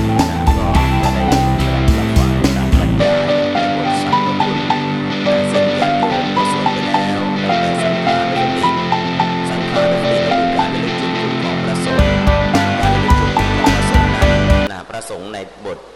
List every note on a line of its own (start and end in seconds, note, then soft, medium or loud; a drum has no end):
0.00 0.17 A2 medium
0.00 0.73 A2 medium
0.00 0.74 A2 medium
0.00 0.73 E3 medium
0.00 0.74 E3 medium
0.00 0.75 G3 medium
0.00 0.74 A3 medium
0.00 0.74 C4 medium
0.00 0.74 C4 loud
0.00 0.73 E4 medium
0.00 0.75 E4 medium
0.08 0.20 G5 medium
0.16 0.45 E2 loud
0.16 0.19 G#5 medium
0.16 snare loud
0.16 open hi-hat medium
0.16 tambourine medium
0.21 0.33 A5 loud
0.34 0.47 G5 medium
0.47 0.73 E1 medium
0.47 0.60 A5 medium
0.47 kick medium
0.47 open hi-hat medium
0.62 0.75 G5 medium
0.72 1.01 C2 medium
0.72 1.58 C3 medium
0.72 2.98 C3 medium
0.72 2.99 E3 medium
0.72 1.58 G3 medium
0.72 2.99 G3 medium
0.72 0.75 G#5 medium
0.72 kick loud
0.72 open hi-hat medium
0.76 1.58 C4 loud
0.76 2.99 D4 loud
0.76 3.00 E4 loud
0.76 1.57 E4 loud
0.76 0.89 A5 medium
0.90 1.03 G5 medium
1.02 1.29 C2 medium
1.02 1.18 A5 medium
1.02 open hi-hat medium
1.02 tambourine medium
1.18 1.31 G5 medium
1.28 1.57 C2 medium
1.28 1.31 F#5 medium
1.28 tambourine medium
1.32 1.87 G5 medium
1.32 snare loud
1.32 open hi-hat medium
1.58 1.85 C2 medium
1.58 3.00 C3 medium
1.58 2.99 G3 medium
1.58 2.99 C4 medium
1.58 2.98 E4 medium
1.58 open hi-hat medium
1.88 2.14 A2 medium
1.88 kick loud
1.88 open hi-hat medium
1.88 tambourine medium
2.16 2.42 C2 medium
2.16 kick medium
2.16 open hi-hat medium
2.16 tambourine medium
2.43 2.70 C2 medium
2.43 snare loud
2.43 open hi-hat medium
2.43 tambourine medium
2.72 2.98 A1 medium
2.72 kick medium
2.72 open hi-hat medium
2.72 tambourine soft
2.99 3.55 G2 loud
2.99 3.26 D3 loud
2.99 3.28 G3 loud
2.99 3.29 B3 medium
2.99 3.29 D4 loud
2.99 3.27 D5 loud
3.28 3.55 D3 medium
3.28 3.44 G3 medium
3.28 3.43 B3 medium
3.28 3.42 D4 medium
3.28 3.57 D5 medium
3.42 3.57 G3 medium
3.42 3.57 B3 medium
3.42 3.58 D4 medium
3.55 4.68 G2 medium
3.55 3.83 D3 medium
3.55 3.84 G3 loud
3.55 3.85 B3 loud
3.55 3.86 D4 loud
3.55 3.85 F5 medium
3.84 4.10 D3 medium
3.84 3.98 G3 medium
3.84 3.97 B3 medium
3.84 3.96 D4 medium
3.84 4.13 G5 medium
3.97 4.11 G3 medium
3.97 4.12 B3 medium
3.97 4.12 D4 medium
4.11 4.39 D3 medium
4.11 4.27 G3 medium
4.11 4.26 B3 medium
4.11 4.25 D4 medium
4.11 4.42 B5 loud
4.26 4.40 G3 medium
4.26 4.41 B3 medium
4.26 4.41 D4 medium
4.40 4.68 D3 medium
4.40 4.55 G3 medium
4.40 4.54 B3 medium
4.40 4.53 D4 medium
4.40 4.67 A5 medium
4.54 4.68 G3 medium
4.54 4.69 B3 medium
4.54 4.69 D4 medium
4.68 5.23 G2 medium
4.68 5.24 D3 medium
4.68 5.11 G3 medium
4.68 5.10 B3 loud
4.68 5.09 D4 loud
4.68 5.09 A5 loud
5.10 5.24 G3 medium
5.10 5.25 B3 medium
5.10 5.25 D4 medium
5.24 5.80 G2 loud
5.24 5.52 D3 loud
5.24 5.52 G3 loud
5.24 5.53 B3 loud
5.24 5.54 D4 loud
5.24 5.52 D5 medium
5.53 5.80 D3 medium
5.53 5.68 G3 medium
5.53 5.67 B3 medium
5.53 5.66 D4 medium
5.53 5.83 D5 medium
5.67 5.81 G3 medium
5.67 5.81 B3 medium
5.67 5.82 D4 medium
5.81 6.37 G2 medium
5.81 6.08 D3 loud
5.81 6.09 G3 loud
5.81 6.10 B3 loud
5.81 6.10 D4 loud
5.81 6.04 F5 medium
6.03 6.10 A5 medium
6.09 6.36 D3 medium
6.09 6.25 G3 medium
6.09 6.24 B3 medium
6.09 6.23 D4 medium
6.09 6.36 G5 medium
6.24 6.37 G3 medium
6.24 6.38 B3 medium
6.24 6.39 D4 medium
6.36 6.65 D3 medium
6.36 6.53 G3 medium
6.36 6.52 B3 medium
6.36 6.51 D4 medium
6.36 6.66 B5 loud
6.52 6.65 G3 medium
6.52 6.66 B3 medium
6.52 6.67 D4 medium
6.66 6.93 D3 medium
6.66 6.81 G3 medium
6.66 6.80 B3 medium
6.66 6.79 D4 medium
6.66 6.92 A5 medium
6.80 6.94 G3 medium
6.80 6.94 B3 medium
6.80 6.95 D4 medium
6.94 7.48 G2 medium
6.94 7.49 D3 medium
6.94 7.37 G3 medium
6.94 7.36 B3 medium
6.94 7.35 D4 loud
6.94 7.33 A5 loud
7.36 7.50 G3 medium
7.36 7.49 B3 medium
7.36 7.49 D4 medium
7.49 8.06 F2 medium
7.49 7.77 C3 medium
7.49 7.79 F3 loud
7.49 7.79 A3 loud
7.49 7.80 C4 loud
7.49 7.76 F5 medium
7.78 8.06 C3 medium
7.78 7.94 F3 medium
7.78 7.93 A3 medium
7.78 7.92 C4 medium
7.78 8.07 E5 medium
7.92 8.07 F3 medium
7.92 8.07 A3 medium
7.92 8.08 C4 medium
8.06 9.19 F2 loud
8.06 8.33 C3 loud
8.06 8.35 F3 loud
8.06 8.35 A3 loud
8.06 8.36 C4 loud
8.06 8.35 F5 medium
8.34 8.61 C3 medium
8.34 8.49 F3 medium
8.34 8.49 A3 medium
8.34 8.47 C4 medium
8.34 8.63 G5 medium
8.48 8.62 F3 medium
8.48 8.64 A3 medium
8.48 8.64 C4 medium
8.63 8.89 C3 medium
8.63 8.77 F3 medium
8.63 8.77 A3 medium
8.63 8.75 C4 medium
8.63 8.92 B5 loud
8.77 8.90 F3 medium
8.77 8.92 A3 medium
8.77 8.92 C4 medium
8.90 9.18 C3 medium
8.90 9.06 F3 medium
8.90 9.05 A3 medium
8.90 9.03 C4 medium
8.90 9.17 A5 medium
9.04 9.19 F3 medium
9.04 9.20 A3 medium
9.04 9.20 C4 medium
9.19 9.73 F2 medium
9.19 9.73 C3 medium
9.19 9.62 F3 medium
9.19 9.62 A3 loud
9.19 9.60 C4 loud
9.19 9.58 A5 medium
9.61 9.74 F3 medium
9.61 9.75 A3 medium
9.61 9.75 C4 medium
9.74 10.28 F2 loud
9.74 10.02 C3 loud
9.74 10.02 F3 loud
9.74 10.04 A3 loud
9.74 10.04 C4 loud
9.74 10.02 D5 medium
10.03 10.29 C3 medium
10.03 10.18 F3 medium
10.03 10.17 A3 medium
10.03 10.15 C4 medium
10.03 10.32 D5 medium
10.16 10.29 F3 medium
10.16 10.31 A3 medium
10.16 10.31 C4 medium
10.30 10.86 F2 medium
10.30 10.57 C3 loud
10.30 10.58 F3 medium
10.30 10.60 A3 medium
10.30 10.59 C4 loud
10.30 10.60 F5 medium
10.58 10.85 C3 medium
10.58 10.73 F3 medium
10.58 10.73 A3 medium
10.58 10.71 C4 medium
10.58 11.39 A5 medium
10.72 10.86 F3 medium
10.72 10.87 A3 medium
10.72 10.87 C4 medium
10.86 11.13 C3 medium
10.86 11.01 F3 medium
10.86 11.01 A3 medium
10.86 10.98 C4 medium
10.99 11.14 F3 medium
10.99 11.15 A3 medium
10.99 11.15 C4 medium
11.14 11.41 C3 medium
11.14 11.29 F3 medium
11.14 11.29 A3 medium
11.14 11.27 C4 medium
11.28 11.42 F3 medium
11.28 11.43 A3 medium
11.28 11.43 C4 medium
11.42 11.96 F2 medium
11.42 11.97 C3 medium
11.42 11.85 F3 medium
11.42 11.85 A3 medium
11.42 11.83 C4 loud
11.84 11.98 F3 medium
11.84 12.00 A3 medium
11.84 11.97 C4 medium
11.90 11.97 C4 medium
11.90 11.98 C5 medium
11.97 12.16 G1 loud
11.97 12.55 G2 loud
11.97 12.26 D3 loud
11.97 12.54 G3 medium
11.97 12.27 G3 medium
11.97 12.26 A3 medium
11.97 12.28 B3 loud
11.97 12.24 D4 medium
11.97 12.27 D4 loud
11.97 12.28 G4 loud
11.97 12.28 B4 loud
11.97 12.24 D5 loud
11.97 kick loud
11.97 crash medium
12.01 12.29 D4 loud
12.25 12.44 G1 medium
12.25 12.55 D3 medium
12.25 12.43 G3 medium
12.25 12.54 A3 medium
12.25 12.42 B3 medium
12.25 12.52 D4 medium
12.25 12.55 D4 medium
12.25 12.55 G4 medium
12.25 12.56 B4 medium
12.25 12.52 D5 medium
12.25 kick medium
12.25 crash medium
12.29 12.40 D4 medium
12.41 12.56 G3 medium
12.41 12.56 B3 medium
12.41 12.57 D4 medium
12.53 12.71 G2 medium
12.53 13.66 G2 medium
12.53 12.81 D3 loud
12.53 13.40 G3 loud
12.53 12.83 G3 loud
12.53 12.82 A3 loud
12.53 12.69 D4 loud
12.53 12.79 F4 medium
12.53 12.68 G4 loud
12.53 12.68 B4 loud
12.53 12.83 F5 loud
12.53 snare loud
12.53 tambourine loud
12.53 crash medium
12.57 12.84 B3 loud
12.57 12.85 D4 loud
12.68 12.82 D4 medium
12.68 12.82 G4 medium
12.68 12.83 B4 medium
12.82 12.99 G1 medium
12.82 13.09 D3 medium
12.82 12.97 G3 medium
12.82 12.97 B3 medium
12.82 12.95 D4 medium
12.82 12.95 G4 medium
12.82 12.88 G5 loud
12.82 muted clean electric guitar stroke soft
12.82 crash medium
12.95 13.10 G3 medium
12.95 13.11 B3 medium
12.95 13.12 D4 medium
12.95 13.36 D4 medium
12.95 13.37 G4 medium
12.95 13.38 B4 medium
13.08 13.27 G1 medium
13.08 13.38 D3 medium
13.08 13.26 G3 medium
13.08 13.36 B4 medium
13.08 13.38 B5 loud
13.08 kick loud
13.08 crash medium
13.12 13.25 B3 medium
13.12 13.24 D4 medium
13.25 13.39 G3 medium
13.25 13.40 B3 medium
13.25 13.41 D4 medium
13.36 13.56 G1 medium
13.36 13.67 D3 medium
13.36 13.54 G3 medium
13.36 13.65 A3 medium
13.36 13.52 D4 medium
13.36 13.51 G4 medium
13.36 13.64 A4 medium
13.36 13.49 B4 medium
13.36 13.63 A5 loud
13.36 crash medium
13.41 13.53 B3 medium
13.41 13.52 D4 medium
13.50 13.64 D4 medium
13.50 13.68 D4 medium
13.50 13.65 G4 medium
13.50 13.66 B4 medium
13.54 13.67 G3 medium
13.54 13.68 B3 medium
13.64 13.84 G1 loud
13.64 14.21 G2 medium
13.64 14.22 D3 medium
13.64 14.07 G3 medium
13.64 13.92 A3 medium
13.64 13.80 D4 medium
13.64 13.79 G4 loud
13.64 14.05 A4 medium
13.64 13.78 B4 loud
13.64 14.04 A5 loud
13.64 snare loud
13.64 tambourine loud
13.64 crash medium
13.68 14.10 G3 loud
13.68 14.09 B3 medium
13.68 14.08 D4 medium
13.79 13.93 D4 medium
13.79 13.93 G4 medium
13.79 13.94 B4 medium
13.92 14.11 G1 medium
13.92 14.21 A3 medium
13.92 14.08 D4 medium
13.92 14.07 G4 medium
13.92 14.06 B4 medium
13.92 kick medium
13.92 crash medium
14.07 14.23 B3 medium
14.07 14.24 D4 medium
14.07 14.21 D4 medium
14.07 14.22 G4 medium
14.07 14.22 B4 medium
14.11 14.22 G3 medium
14.21 14.56 G1 loud
14.21 14.67 G2 medium
14.21 14.50 D3 medium
14.21 14.67 G3 loud
14.21 14.51 G3 loud
14.21 14.48 A3 loud
14.21 14.51 B3 loud
14.21 14.48 D4 loud
14.21 14.48 D4 medium
14.21 14.52 D4 loud
14.21 14.48 G4 loud
14.21 14.49 B4 loud
14.21 14.46 D5 medium
14.21 kick loud
14.21 crash medium
14.47 14.67 D3 medium
14.47 14.67 A3 medium
14.47 14.67 D4 medium
14.47 14.67 G4 medium
14.47 14.67 B4 medium
14.47 14.67 D5 medium
14.47 kick medium
14.47 crash medium
14.52 14.65 G3 medium
14.52 14.64 B3 medium
14.52 14.63 D4 medium
14.64 14.67 D4 medium